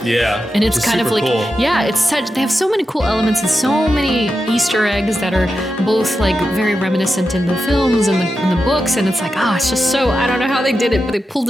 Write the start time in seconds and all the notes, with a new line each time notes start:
Already playing: C4 C5
0.00 A#3 C#4 F#4 A#4, davul high
0.11 davul high
0.17 F#1 C#4 C#5, davul high, davul low
0.41 A#3 C#4 F#4 A#4, davul high
0.48 D#4 D#5
0.61 F1 F4 F5, davul low
0.76 davul high
0.85 A3 C4 F4 A4
0.98 davul high
1.07 C2, davul high
1.29 A3 C4 F4 A4, davul high
1.41 davul high
1.50 F1, davul low
1.63 davul high
1.72 A3 C4 F4 A4, davul high
1.92 A3 C4 F4 A4, davul high
2.13 C2, davul high
2.25 davul high
2.36 A3 C4 F4 A4
2.47 davul high
2.98 F2 F4 F5, davul low
3.22 A3 C4 F4 A4, davul high
3.43 C2 D#4 D#5, davul high
3.56 davul high
3.65 A3 C4 F4 A4 F5, davul high
3.76 davul high
3.86 F2 F#4 F#5, davul low
4.08 A3 C4 F4 A4 F5, davul high
4.18 davul high
4.28 A3 C4 D#4 F4 A4 D#5, davul high
4.38 davul high
4.47 C2 F4 F5, davul high
4.60 davul high
4.70 A3 C4 F4 F#4 A4 F#5, davul high
4.89 C#2 F4 F5, davul high, davul low
5.13 A3 C4 F4 A4, davul high
5.32 F#2 D#4 D#5, davul low
5.39 D#4 D#5
5.46 D#4 D#5
5.57 F#3 A#3 C#4 F#4 C#5, davul high
5.78 C#2 C4 C5, davul high
5.90 davul high
6.00 F#3 A#3 C#4 F#4 C#5, davul high
6.11 davul high
6.20 F#2 D#4 D#5, davul low
6.42 F#3 A#3 C#4 F#4 C#5, davul high
6.52 davul high
6.61 F#3 A#3 C#4 F#4 C#5, davul high
6.76 C#4 C#5
6.81 C#2 C4 C5, davul high
6.93 davul high
7.05 F#3 A#3 C#4 F#4, davul high
7.25 F#2 C#4 C#5, davul high, davul low
7.39 davul high
7.48 F#3 A#3 C#4 F#4 C#5, davul high
7.69 F2 A4 A5, davul low
7.91 F3 A3 C4 F4, davul high
8.12 C2 F4 F5, davul high
8.25 davul high
8.35 F3 A3 C4 D#4 F4 D#5, davul high
8.47 davul high
8.55 F2 C#4 C#5, davul low
8.77 F3 A3 C4 F4 C5, davul high
8.90 davul high
8.97 F3 A3 C4 F4 F5, davul high
9.09 davul high
9.18 C2 D#4 D#5, davul high
9.30 davul high
9.40 F3 A3 C4 C#4 F4 C#5, davul high
9.59 F2 C4 C5, davul high, davul low
9.85 F3 A3 C4 F4
10.05 F#2 C#4 C#5, davul low
10.28 F#3 A#3 C#4 F#4, davul high
10.39 davul high
10.48 C#2 C#4 C#5, davul high
10.71 F#3 A#3 C4 C#4 F#4 C5, davul high
10.83 davul high
10.91 F#2 C4 C5, davul low
11.04 davul high